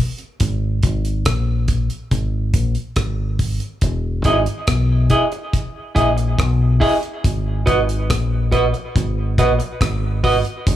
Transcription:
0.18 closed hi-hat
0.40 fingered electric bass G#1, kick, closed hi-hat
0.83 fingered electric bass G#1, kick, closed hi-hat
1.05 closed hi-hat
1.25 fingered electric bass A#1, kick, cross-stick, closed hi-hat
1.68 kick, closed hi-hat
1.90 closed hi-hat
2.11 fingered electric bass G#1, kick, closed hi-hat
2.54 fingered electric bass A#1, kick, closed hi-hat
2.75 closed hi-hat
2.96 fingered electric bass G#1, kick, cross-stick, closed hi-hat
3.39 kick, open hi-hat
3.60 closed hi-hat
3.81 fingered electric bass E1, kick, closed hi-hat
4.24 fingered electric bass G#1, clean electric guitar E4 G#4 D#5, kick, closed hi-hat
4.46 closed hi-hat
4.67 fingered electric bass B1, kick, cross-stick, closed hi-hat
5.10 clean electric guitar E4 G#4 D#5, kick, closed hi-hat
5.32 muted clean electric guitar stroke, closed hi-hat
5.53 kick, closed hi-hat
5.95 fingered electric bass A#1, clean electric guitar E4 G#4 D#5, kick, closed hi-hat
6.17 muted clean electric guitar stroke, closed hi-hat
6.39 fingered electric bass B1, kick, cross-stick, closed hi-hat
6.80 clean electric guitar E4 G#4 D#5, kick, open hi-hat
7.03 closed hi-hat
7.24 fingered electric bass G#1, kick, closed hi-hat
7.66 fingered electric bass G#1, clean electric guitar F#4 B4 D#5, kick, closed hi-hat
7.89 closed hi-hat
8.10 fingered electric bass A#1, kick, cross-stick, closed hi-hat
8.52 clean electric guitar F#4 B4 D#5, kick, closed hi-hat
8.74 muted clean electric guitar stroke, closed hi-hat
8.96 fingered electric bass G#1, kick, closed hi-hat
9.38 fingered electric bass A#1, clean electric guitar F#4 B4 D#5, kick, closed hi-hat
9.59 muted clean electric guitar stroke, closed hi-hat
9.81 fingered electric bass G#1, kick, cross-stick, closed hi-hat
10.24 clean electric guitar F#4 B4 D#5, kick, open hi-hat
10.45 closed hi-hat
10.67 fingered electric bass E1, kick, closed hi-hat

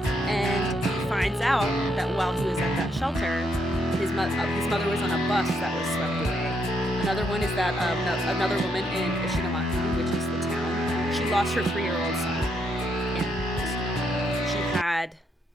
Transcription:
0.03 picked electric bass B1, distorted electric guitar F#2 C#3 F#3, transistor combo organ F#4, kick, closed hi-hat, shaker
0.24 shaker
0.43 distorted electric guitar F#2 C#3 F#3, closed hi-hat, shaker
0.62 closed hi-hat, shaker
0.82 picked electric bass B1, distorted electric guitar F#2 C#3 F#3, transistor combo organ A4, snare, closed hi-hat, shaker
1.02 muted distorted electric guitar stroke, shaker
1.21 transistor combo organ G#4, kick, closed hi-hat, shaker
1.41 closed hi-hat, shaker
1.60 picked electric bass B1, distorted electric guitar F#2 C#3 F#3, transistor combo organ A4, closed hi-hat, shaker
1.99 closed hi-hat, shaker
2.19 closed hi-hat, shaker
2.37 high tom, shaker
2.57 picked electric bass B1, distorted electric guitar F#2 C#3 F#3, shaker
2.76 picked electric bass C#2, snare, shaker
2.95 picked electric bass E2, floor tom, shaker
3.14 distorted electric guitar E2, picked electric bass E2, transistor combo organ E4, kick, closed hi-hat, shaker
3.53 distorted electric guitar B2, transistor combo organ E4, kick, closed hi-hat, shaker
3.73 kick, shaker
3.92 distorted electric guitar E3, snare, closed hi-hat, shaker
4.30 distorted electric guitar B3, transistor combo organ G#4, closed hi-hat, shaker
4.70 picked electric bass E2, distorted electric guitar D4, transistor combo organ G#4, closed hi-hat, shaker
5.09 distorted electric guitar B3, transistor combo organ F#4, closed hi-hat, shaker
5.27 shaker
5.48 distorted electric guitar D4, transistor combo organ E4, snare, closed hi-hat, shaker
5.85 distorted electric guitar E3, closed hi-hat, shaker
6.06 shaker
6.24 picked electric bass B1, distorted electric guitar B2, transistor combo organ F#4, kick, closed hi-hat, shaker
6.63 distorted electric guitar F#3, closed hi-hat, shaker
6.68 transistor combo organ A4
6.85 shaker
7.02 distorted electric guitar F#3, transistor combo organ G#4, snare, closed hi-hat, shaker
7.10 transistor combo organ F#4
7.17 transistor combo organ G#4
7.23 kick
7.41 distorted electric guitar B3, transistor combo organ F#4, kick, closed hi-hat, shaker
7.80 picked electric bass B1, distorted electric guitar D4, transistor combo organ F#4, closed hi-hat, shaker
8.02 snare
8.18 distorted electric guitar B3, transistor combo organ E4, closed hi-hat, shaker
8.39 shaker
8.57 distorted electric guitar D4, transistor combo organ D4, snare, closed hi-hat, shaker
8.95 distorted electric guitar F#3, closed hi-hat, shaker
9.15 shaker
9.34 picked electric bass E2, distorted electric guitar E2, transistor combo organ E4, kick, closed hi-hat, shaker
9.72 distorted electric guitar B2, transistor combo organ E4, kick, closed hi-hat, shaker
9.92 kick, shaker
10.12 distorted electric guitar E3, snare, closed hi-hat, shaker
10.50 distorted electric guitar B3, transistor combo organ G#4, closed hi-hat, shaker
10.87 picked electric bass E2, distorted electric guitar D4, transistor combo organ G#4, closed hi-hat, shaker
10.96 transistor combo organ F#4
11.04 transistor combo organ G#4
11.25 distorted electric guitar B3, closed hi-hat, shaker
11.30 transistor combo organ F#4
11.46 shaker
11.64 distorted electric guitar D4, transistor combo organ E4, snare, closed hi-hat, shaker
12.02 distorted electric guitar E3, closed hi-hat
12.22 shaker
12.39 picked electric bass B1, distorted electric guitar B2, kick, closed hi-hat, shaker
12.44 transistor combo organ F#4
12.79 distorted electric guitar F#3, transistor combo organ A4, closed hi-hat, shaker
12.99 shaker
13.18 distorted electric guitar F#3, transistor combo organ G#4, snare, closed hi-hat, shaker
13.39 kick
13.57 distorted electric guitar B3, transistor combo organ F#4, kick, closed hi-hat, shaker
13.63 transistor combo organ E4
13.71 transistor combo organ F#4
13.77 shaker
13.94 picked electric bass B1, distorted electric guitar D4, transistor combo organ D4, closed hi-hat, shaker
14.18 snare
14.33 distorted electric guitar B3, closed hi-hat, shaker
14.55 shaker
14.72 picked electric bass F#2, distorted electric guitar D4, transistor combo organ F#4, snare, closed hi-hat, shaker

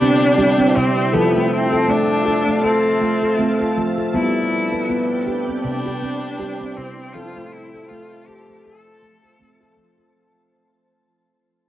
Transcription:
Already playing: handpan C3, cello D4, ambient pad E4 E5 G5
0.01 handpan C4
0.38 handpan G3 G4
0.58 handpan C4
0.76 handpan C3, cello C4
1.13 handpan F3 A4, cello B3, ambient pad F4 A5
1.35 handpan A3
1.53 cello C4
1.72 handpan A4
1.88 handpan A3, cello D4
2.26 handpan A4
2.47 handpan A3
2.63 cello C4, handpan A4
3.02 handpan A3
3.22 handpan A4
3.39 handpan A3 C4
3.61 handpan A4
3.77 handpan F3 A3
3.98 handpan A4
4.14 handpan G3 B3, ambient pad D4 B4 G5, cello E4
4.72 handpan B4
4.89 handpan B3
5.26 handpan G4
5.48 handpan C4
5.64 handpan C3, cello D4, ambient pad E4 C5
5.86 handpan G4
6.02 handpan C4
6.39 handpan G3 G4
6.61 handpan C4
6.77 handpan C3, cello C4
7.13 ambient pad F3 A5, handpan F3 A4, cello F4
7.36 handpan A3
7.52 cello E4
7.74 handpan A4
7.88 handpan A3, cello F4
8.27 cello G4, handpan A4
8.49 handpan A3
8.64 cello A4, handpan A4
9.03 handpan A3
9.24 handpan A4
9.39 handpan A3 C4
9.61 handpan A4
9.77 handpan F3 A3
9.98 handpan A4

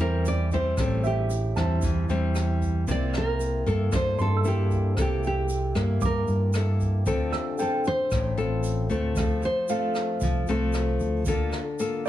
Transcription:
Already playing: fingered electric bass E2, nylon-string guitar E3
0.00 nylon-string guitar G3 C4 E4 A#4
0.25 nylon-string guitar D5, closed hi-hat, shaker
0.51 nylon-string guitar G3 C4 E4 C5, kick, closed hi-hat, shaker
0.77 fingered electric bass A1, nylon-string guitar A2 G3 C4 E4 A4, kick, cross-stick, closed hi-hat, shaker
1.04 nylon-string guitar G4, grand piano E5, closed hi-hat, shaker
1.30 closed hi-hat, shaker
1.56 fingered electric bass E2, nylon-string guitar G3 C4 E4, grand piano A5, kick, cross-stick, closed hi-hat, shaker
1.82 fingered electric bass E2, nylon-string guitar E3, kick, closed hi-hat, shaker
2.08 fingered electric bass E2, nylon-string guitar G3 C4 E4, closed hi-hat, shaker
2.35 cross-stick, closed hi-hat, shaker
2.61 kick, closed hi-hat, shaker
2.87 fingered electric bass C2, nylon-string guitar C3 A#3 E4 D5, kick, closed hi-hat, shaker
3.13 cross-stick, closed hi-hat, shaker
3.18 nylon-string guitar A#4
3.40 closed hi-hat, shaker
3.66 fingered electric bass G2, nylon-string guitar A#3 E4 A4, kick, closed hi-hat, shaker
3.72 nylon-string guitar A4
3.92 nylon-string guitar G2 C5, fingered electric bass G2, kick, cross-stick, closed hi-hat, shaker
4.18 fingered electric bass G2, nylon-string guitar A4, grand piano C6, closed hi-hat, shaker
4.37 grand piano E6
4.44 nylon-string guitar A#3 E4 G4 A4, closed hi-hat, shaker
4.71 kick, closed hi-hat, shaker
4.97 fingered electric bass C2, nylon-string guitar C3 A#3 E4 A4, kick, cross-stick, closed hi-hat, shaker
5.01 nylon-string guitar G4
5.23 nylon-string guitar G4, closed hi-hat, shaker
5.49 closed hi-hat, shaker
5.75 fingered electric bass G2, nylon-string guitar A#3 E4, kick, cross-stick, closed hi-hat, shaker
6.01 nylon-string guitar G2, fingered electric bass G2, grand piano D6, kick, closed hi-hat, shaker
6.05 nylon-string guitar A#4
6.27 fingered electric bass G2, closed hi-hat, shaker
6.53 nylon-string guitar A#3 E4 A4, cross-stick, closed hi-hat, shaker
6.80 kick, closed hi-hat, shaker
7.06 fingered electric bass D2, nylon-string guitar D3 C4 F4 A4, kick, closed hi-hat, shaker
7.32 grand piano E6, cross-stick, closed hi-hat, shaker
7.58 nylon-string guitar C4 F4 A4, grand piano G5, closed hi-hat, shaker
7.85 nylon-string guitar C5, closed hi-hat, shaker
8.11 fingered electric bass A1, nylon-string guitar A2, kick, cross-stick, closed hi-hat, shaker
8.37 fingered electric bass A1, nylon-string guitar C4 F4 A4, closed hi-hat, shaker
8.64 closed hi-hat, shaker
8.90 fingered electric bass D2, nylon-string guitar A3 C4 F4 A4, closed hi-hat, shaker
9.16 fingered electric bass D2, nylon-string guitar F3 A4, kick, cross-stick, closed hi-hat, shaker
9.42 nylon-string guitar C5, closed hi-hat, shaker
9.69 nylon-string guitar A3 C4 F4 A4, grand piano F5, closed hi-hat, shaker
9.95 cross-stick, closed hi-hat, shaker
10.21 fingered electric bass C2, nylon-string guitar F3, kick, closed hi-hat, shaker
10.47 fingered electric bass C2, nylon-string guitar A3 C4 F4 A4, closed hi-hat, shaker
10.73 cross-stick, closed hi-hat, shaker
11.00 fingered electric bass D2, closed hi-hat, shaker
11.26 fingered electric bass D2, nylon-string guitar D3 A#3 F4 A4, kick, closed hi-hat, shaker
11.52 cross-stick, closed hi-hat, shaker
11.79 nylon-string guitar A#3 F4 A4, closed hi-hat, shaker
12.05 grand piano D5, closed hi-hat, shaker

